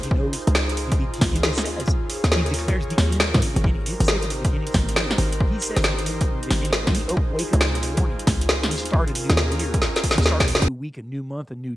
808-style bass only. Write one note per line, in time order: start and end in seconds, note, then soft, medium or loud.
0.00 0.42 C#2 medium
0.47 1.09 C#2 loud
1.21 1.67 C#2 loud
1.65 2.19 D#2 medium
2.24 2.85 D#2 loud
2.98 3.34 D#2 loud
3.34 3.40 G#2 medium
3.56 3.95 G#1 medium
4.00 4.62 G#1 loud
4.74 5.16 G#1 medium
5.18 5.72 G#1 medium
5.77 6.38 G#1 medium
6.51 6.96 G#1 loud
6.95 7.48 C#2 medium
7.53 8.14 C#2 loud
8.27 8.73 C#2 loud
8.71 9.25 D#2 medium
9.30 9.91 D#2 loud
10.18 10.57 D#2 loud
10.62 10.68 D#2 loud